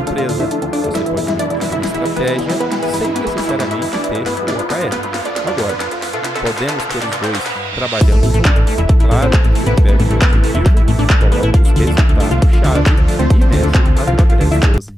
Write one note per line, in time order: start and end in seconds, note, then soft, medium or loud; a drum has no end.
0.00 0.92 D3 medium
0.00 0.92 F3 medium
0.00 0.91 A3 medium
0.00 0.91 F4 medium
0.07 0.10 D4 medium
0.07 0.14 A4 medium
0.07 closed hi-hat medium
0.18 0.23 D3 medium
0.18 0.25 F4 medium
0.18 0.25 F5 medium
0.18 closed hi-hat soft
0.29 0.37 D2 medium
0.29 0.32 D4 loud
0.29 0.36 A4 medium
0.29 open hi-hat loud
0.40 0.48 D1 medium
0.40 0.45 D4 medium
0.40 0.47 E4 medium
0.40 0.47 E5 medium
0.40 open hi-hat medium
0.51 0.59 D4 medium
0.51 0.58 A4 medium
0.51 closed hi-hat medium
0.62 0.70 D2 medium
0.62 0.65 C4 medium
0.62 0.69 A4 medium
0.62 closed hi-hat soft
0.73 0.80 D4 medium
0.73 0.81 D4 medium
0.73 0.80 D5 medium
0.73 open hi-hat loud
0.84 0.92 D1 medium
0.84 0.92 A3 loud
0.84 0.91 A4 medium
0.84 closed hi-hat medium
0.95 4.44 B2 medium
0.95 4.44 E3 medium
0.95 0.98 E3 medium
0.95 4.44 G#3 medium
0.95 1.02 E4 medium
0.95 4.45 E4 loud
0.95 1.02 E5 medium
0.95 snare soft
0.95 closed hi-hat medium
0.95 riser medium
1.06 1.14 E3 loud
1.06 1.13 E4 medium
1.06 closed hi-hat soft
1.17 1.25 E2 loud
1.17 1.24 E4 medium
1.17 1.20 E4 loud
1.17 open hi-hat loud
1.28 1.36 E2 medium
1.28 1.35 E4 medium
1.28 1.33 E4 medium
1.28 snare soft
1.28 closed hi-hat medium
1.39 1.47 E3 medium
1.39 1.47 D4 medium
1.39 1.46 D5 loud
1.39 closed hi-hat medium
1.50 1.58 E2 medium
1.50 1.53 D3 medium
1.50 1.57 E4 medium
1.50 closed hi-hat soft
1.61 1.69 E3 medium
1.61 1.69 E4 medium
1.61 snare soft
1.61 open hi-hat loud
1.72 1.80 D2 medium
1.72 1.75 D3 medium
1.72 1.80 E4 medium
1.72 1.80 E5 medium
1.72 closed hi-hat medium
1.83 1.86 E3 medium
1.83 1.91 E4 medium
1.83 snare medium
1.83 closed hi-hat medium
1.94 2.00 E2 medium
1.94 2.02 E4 medium
1.94 2.02 E5 medium
1.94 closed hi-hat soft
2.05 2.13 E2 loud
2.05 2.13 E4 medium
2.05 2.09 E4 loud
2.05 open hi-hat loud
2.16 2.24 E2 medium
2.16 2.22 E3 medium
2.16 2.24 B3 medium
2.16 2.24 B4 medium
2.16 closed hi-hat soft
2.27 2.35 E3 medium
2.27 2.35 E4 medium
2.27 closed hi-hat medium
2.38 2.46 E2 medium
2.38 2.42 D3 medium
2.38 2.46 E4 medium
2.38 closed hi-hat medium
2.50 2.57 E3 medium
2.50 2.57 E4 medium
2.50 snare medium
2.50 open hi-hat loud
2.60 2.68 E2 medium
2.60 2.68 B3 medium
2.60 2.68 B3 loud
2.60 2.68 B4 medium
2.60 closed hi-hat medium
2.71 2.75 E3 medium
2.71 2.79 E4 medium
2.71 snare medium
2.71 closed hi-hat medium
2.82 2.90 E3 loud
2.82 2.90 B3 medium
2.82 2.90 B4 medium
2.82 closed hi-hat soft
2.93 3.01 E2 medium
2.93 3.01 E4 medium
2.93 2.97 E4 loud
2.93 open hi-hat loud
3.04 3.12 E2 medium
3.04 3.12 E4 medium
3.04 3.10 E4 medium
3.04 closed hi-hat medium
3.15 3.23 E3 medium
3.15 3.23 B3 medium
3.15 3.23 B4 medium
3.15 closed hi-hat loud
3.27 3.34 E2 medium
3.27 3.30 D3 medium
3.27 3.34 E4 medium
3.27 closed hi-hat soft
3.38 3.45 E3 medium
3.38 3.45 E4 medium
3.38 snare medium
3.38 open hi-hat loud
3.49 3.56 D2 medium
3.49 3.52 D3 medium
3.49 3.56 E4 medium
3.49 3.56 E5 medium
3.49 closed hi-hat medium
3.60 3.63 E3 medium
3.60 3.67 E4 medium
3.60 snare medium
3.60 closed hi-hat medium
3.71 3.76 E2 medium
3.71 3.78 E4 medium
3.71 3.78 E5 medium
3.71 closed hi-hat medium
3.82 3.90 E2 loud
3.82 3.89 E4 medium
3.82 3.85 E4 loud
3.82 open hi-hat loud
3.93 4.01 E2 medium
3.93 3.98 E3 medium
3.93 4.00 D4 medium
3.93 4.00 D5 medium
3.93 snare medium
3.93 open hi-hat medium
4.04 4.12 E3 medium
4.04 4.11 E4 medium
4.04 closed hi-hat medium
4.15 4.23 E2 medium
4.15 4.18 D3 medium
4.15 4.22 E4 medium
4.15 closed hi-hat soft
4.26 4.34 E3 medium
4.26 4.33 B3 medium
4.26 4.33 B4 medium
4.26 snare medium
4.26 open hi-hat loud
4.37 4.45 E2 medium
4.37 4.45 B3 loud
4.37 4.44 E4 medium
4.37 closed hi-hat medium
4.48 7.54 D3 medium
4.48 7.54 F3 medium
4.48 4.51 B3 medium
4.48 7.54 B3 medium
4.48 4.55 D4 medium
4.48 7.54 F4 medium
4.48 4.55 D5 medium
4.48 snare medium
4.48 closed hi-hat loud
4.59 4.67 B3 loud
4.59 4.66 F4 medium
4.59 closed hi-hat medium
4.70 4.78 B1 medium
4.70 4.73 B3 loud
4.70 4.77 F4 medium
4.70 snare medium
4.70 open hi-hat loud
4.81 4.89 B1 medium
4.81 4.86 B3 medium
4.81 4.88 F4 medium
4.81 closed hi-hat medium
4.92 5.00 B3 medium
4.92 4.99 B3 medium
4.92 4.99 B4 loud
4.92 snare medium
4.92 closed hi-hat loud
5.03 5.11 B1 medium
5.03 5.06 A3 medium
5.03 5.10 F4 medium
5.03 closed hi-hat medium
5.14 5.22 B3 medium
5.14 5.22 F4 medium
5.14 snare medium
5.14 open hi-hat loud
5.25 5.33 A1 medium
5.25 5.28 A3 medium
5.25 5.33 D4 medium
5.25 5.33 D5 medium
5.25 closed hi-hat medium
5.36 5.39 B3 medium
5.36 5.44 F4 medium
5.36 snare medium
5.36 closed hi-hat loud
5.47 5.52 B2 medium
5.47 5.55 D4 medium
5.47 5.55 D5 medium
5.47 closed hi-hat medium
5.58 5.66 B1 loud
5.58 5.61 B3 loud
5.58 5.66 F4 medium
5.58 snare medium
5.58 open hi-hat loud
5.69 5.77 B1 medium
5.69 5.74 B3 medium
5.69 5.77 B3 medium
5.69 5.77 B4 medium
5.69 closed hi-hat medium
5.80 5.88 B3 medium
5.80 5.88 F4 medium
5.80 snare medium
5.80 closed hi-hat medium
5.91 5.99 B1 medium
5.91 5.94 A3 medium
5.91 5.99 F4 medium
5.91 closed hi-hat medium
6.02 6.10 B3 medium
6.02 6.10 F4 medium
6.02 snare medium
6.02 open hi-hat loud
6.13 6.21 B1 medium
6.13 6.21 A3 medium
6.13 6.21 F4 loud
6.13 6.21 A4 medium
6.13 closed hi-hat medium
6.24 6.28 B3 medium
6.24 6.32 F4 medium
6.24 snare medium
6.24 closed hi-hat loud
6.35 6.43 A3 medium
6.35 6.43 B3 loud
6.35 6.43 A4 loud
6.35 snare medium
6.35 closed hi-hat medium
6.46 6.54 B1 medium
6.46 6.50 B3 loud
6.46 6.54 F4 medium
6.46 snare loud
6.46 open hi-hat loud
6.57 6.65 B1 medium
6.57 6.63 B3 medium
6.57 6.65 F4 medium
6.57 snare medium
6.57 closed hi-hat medium
6.68 6.76 A3 medium
6.68 6.76 B3 medium
6.68 6.76 A4 loud
6.68 snare loud
6.68 closed hi-hat loud
6.79 6.87 B1 medium
6.79 6.83 A3 medium
6.79 6.87 F4 medium
6.79 snare medium
6.79 closed hi-hat medium
6.91 6.98 B3 medium
6.91 6.98 F4 medium
6.91 snare loud
6.91 open hi-hat loud
7.02 7.09 A1 medium
7.02 7.05 A3 medium
7.02 7.09 D4 medium
7.02 7.09 D5 medium
7.02 snare medium
7.02 closed hi-hat medium
7.13 7.16 B3 medium
7.13 7.20 F4 medium
7.13 snare loud
7.13 closed hi-hat loud
7.13 reverse cymbal medium
7.24 7.29 B2 medium
7.24 7.31 C4 medium
7.24 7.31 C5 medium
7.24 snare medium
7.24 closed hi-hat medium
7.35 7.43 B1 loud
7.35 7.42 B3 loud
7.35 7.42 F4 medium
7.35 snare loud
7.35 open hi-hat loud
7.46 7.54 B1 medium
7.46 7.53 B3 medium
7.46 7.53 B4 medium
7.46 snare medium
7.46 open hi-hat medium
8.01 11.50 C3 medium
8.01 11.50 E3 medium
8.01 8.04 A3 medium
8.01 14.78 A3 medium
8.01 11.50 E4 medium
8.01 8.08 E4 medium
8.01 8.08 E5 medium
8.01 kick loud
8.01 closed hi-hat medium
8.01 crash loud
8.01 impact medium
8.12 8.20 A3 loud
8.12 8.19 A4 medium
8.12 closed hi-hat medium
8.23 8.31 A1 loud
8.23 8.26 A3 loud
8.23 8.30 A4 medium
8.23 open hi-hat loud
8.34 8.42 A1 medium
8.34 8.39 A3 medium
8.34 8.41 A4 medium
8.34 closed hi-hat medium
8.45 8.53 A3 medium
8.45 8.52 D4 medium
8.45 8.52 D5 loud
8.45 kick loud
8.45 clap loud
8.45 closed hi-hat loud
8.56 8.64 A1 medium
8.56 8.59 G#3 medium
8.56 8.63 A4 medium
8.56 closed hi-hat medium
8.67 8.75 A3 medium
8.67 8.74 A4 medium
8.67 open hi-hat loud
8.78 8.86 E1 medium
8.78 8.81 G#3 medium
8.78 8.85 E4 medium
8.78 8.85 E5 medium
8.78 closed hi-hat medium
8.89 8.92 A3 medium
8.89 8.96 A4 medium
8.89 kick loud
8.89 closed hi-hat loud
9.00 9.05 A2 medium
9.00 9.08 E4 medium
9.00 9.08 E5 medium
9.00 closed hi-hat medium
9.11 9.19 A1 loud
9.11 9.14 A3 loud
9.11 9.19 A4 medium
9.11 open hi-hat loud
9.22 9.30 A1 medium
9.22 9.27 A3 medium
9.22 9.30 C4 medium
9.22 9.30 C5 medium
9.22 closed hi-hat medium
9.33 9.41 A3 medium
9.33 kick loud
9.33 clap loud
9.33 closed hi-hat loud
9.44 9.52 A1 medium
9.44 9.47 G#3 medium
9.44 9.52 A4 medium
9.44 closed hi-hat medium
9.55 9.63 A3 medium
9.55 9.63 A4 medium
9.55 open hi-hat loud
9.66 9.74 A1 medium
9.66 9.74 B3 medium
9.66 9.74 E4 loud
9.66 9.74 B4 medium
9.66 closed hi-hat medium
9.77 9.81 A3 medium
9.77 9.85 A4 medium
9.77 kick loud
9.77 closed hi-hat loud
9.88 9.96 A3 loud
9.88 9.96 B3 medium
9.88 9.96 B4 medium
9.88 closed hi-hat medium
10.00 10.07 A1 medium
10.00 10.03 A3 loud
10.00 10.07 A4 medium
10.00 open hi-hat loud
10.11 10.18 A1 medium
10.11 10.16 A3 medium
10.11 10.18 A4 medium
10.11 closed hi-hat medium
10.22 10.29 A3 medium
10.22 10.29 B3 medium
10.22 10.29 B4 medium
10.22 kick loud
10.22 clap loud
10.22 closed hi-hat loud
10.33 10.40 A1 medium
10.33 10.36 G#3 medium
10.33 10.40 A4 medium
10.33 closed hi-hat medium
10.44 10.51 A3 medium
10.44 10.51 A4 medium
10.44 open hi-hat loud
10.55 10.62 E1 medium
10.55 10.58 G#3 medium
10.55 10.62 E4 medium
10.55 10.62 E5 medium
10.55 closed hi-hat medium
10.66 10.69 A3 medium
10.66 10.73 A4 medium
10.66 kick loud
10.66 clap soft
10.66 closed hi-hat loud
10.77 10.82 A2 medium
10.77 10.84 E4 medium
10.77 10.84 E5 medium
10.77 closed hi-hat medium
10.88 10.96 A1 loud
10.88 10.91 A3 loud
10.88 10.95 A4 medium
10.88 open hi-hat loud
10.99 11.07 A1 medium
10.99 11.04 A3 medium
10.99 11.06 D4 medium
10.99 11.06 D5 medium
10.99 open hi-hat medium
11.10 11.18 A3 medium
11.10 kick loud
11.10 clap loud
11.10 closed hi-hat medium
11.21 11.29 A1 medium
11.21 11.24 G#3 medium
11.21 11.28 A4 medium
11.21 closed hi-hat medium
11.32 11.40 A3 medium
11.32 11.39 B3 medium
11.32 11.39 B4 medium
11.32 open hi-hat loud
11.43 11.51 A1 medium
11.43 11.51 E4 loud
11.43 11.50 A4 medium
11.43 closed hi-hat medium
11.54 14.78 D3 medium
11.54 14.78 F3 medium
11.54 11.57 D4 medium
11.54 11.61 F4 medium
11.54 14.78 F4 medium
11.54 11.61 F5 loud
11.54 kick loud
11.54 closed hi-hat medium
11.65 11.73 D4 loud
11.65 11.72 A4 medium
11.65 closed hi-hat medium
11.76 11.84 D2 medium
11.76 11.79 D4 loud
11.76 11.83 A4 medium
11.76 open hi-hat loud
11.87 11.95 D2 medium
11.87 11.92 D4 medium
11.87 11.94 A4 medium
11.87 closed hi-hat soft
11.98 12.06 D4 medium
11.98 12.05 E4 medium
11.98 12.05 E5 medium
11.98 kick loud
11.98 clap loud
11.98 closed hi-hat medium
12.09 12.17 D2 medium
12.09 12.12 C4 medium
12.09 12.16 A4 medium
12.09 closed hi-hat soft
12.20 12.28 D4 medium
12.20 12.27 A4 medium
12.20 open hi-hat loud
12.31 12.39 C2 medium
12.31 12.34 C4 medium
12.31 12.38 F4 medium
12.31 12.38 F5 medium
12.31 closed hi-hat medium
12.42 12.45 D4 medium
12.42 12.49 A4 medium
12.42 kick loud
12.42 closed hi-hat medium
12.53 12.58 D3 medium
12.53 12.60 F4 medium
12.53 12.60 F5 medium
12.53 closed hi-hat medium
12.64 12.72 D2 loud
12.64 12.67 D4 loud
12.64 12.71 A4 medium
12.64 open hi-hat loud
12.75 12.83 D2 medium
12.75 12.82 D4 medium
12.75 12.80 D4 medium
12.75 12.83 D5 medium
12.75 closed hi-hat medium
12.86 12.94 D4 medium
12.86 12.93 A4 medium
12.86 kick loud
12.86 clap loud
12.86 closed hi-hat medium
12.97 13.05 D2 medium
12.97 13.00 C4 medium
12.97 13.04 A4 medium
12.97 closed hi-hat soft
13.08 13.16 D4 medium
13.08 13.15 A4 medium
13.08 open hi-hat loud
13.19 13.27 D2 medium
13.19 13.27 A3 loud
13.19 13.27 C4 medium
13.19 13.27 C5 medium
13.19 closed hi-hat medium
13.30 13.33 D4 medium
13.30 13.38 A4 medium
13.30 kick loud
13.30 closed hi-hat medium
13.41 13.49 C4 medium
13.41 13.49 D4 loud
13.41 13.49 C5 medium
13.41 closed hi-hat soft
13.52 13.60 D2 medium
13.52 13.56 D4 loud
13.52 13.60 A4 medium
13.52 open hi-hat loud
13.63 13.71 D2 medium
13.63 13.69 D4 medium
13.63 13.71 A4 medium
13.63 closed hi-hat medium
13.74 13.82 C4 medium
13.74 13.82 D4 medium
13.74 13.82 C5 loud
13.74 kick loud
13.74 clap loud
13.74 closed hi-hat loud
13.85 13.93 D2 medium
13.85 13.89 C4 medium
13.85 13.93 A4 medium
13.85 closed hi-hat medium
13.96 14.04 D4 medium
13.96 14.04 A4 medium
13.96 open hi-hat loud
14.07 14.15 C2 medium
14.07 14.11 C4 medium
14.07 14.15 F4 medium
14.07 14.15 F5 medium
14.07 closed hi-hat medium
14.19 14.22 D4 medium
14.19 14.26 A4 medium
14.19 kick loud
14.19 clap soft
14.19 closed hi-hat medium
14.29 14.35 D3 medium
14.29 14.37 F4 medium
14.29 14.37 F5 medium
14.29 closed hi-hat medium
14.41 14.48 D2 loud
14.41 14.44 D4 loud
14.41 14.48 A4 medium
14.41 open hi-hat loud
14.52 14.59 D2 medium
14.52 14.57 D4 medium
14.52 14.59 E4 medium
14.52 14.59 E5 loud
14.52 open hi-hat medium
14.63 14.70 D4 medium
14.63 14.70 A4 medium
14.63 kick loud
14.63 clap loud
14.63 closed hi-hat medium
14.74 14.78 D2 medium
14.74 14.77 C4 medium
14.74 14.78 A4 medium
14.74 closed hi-hat medium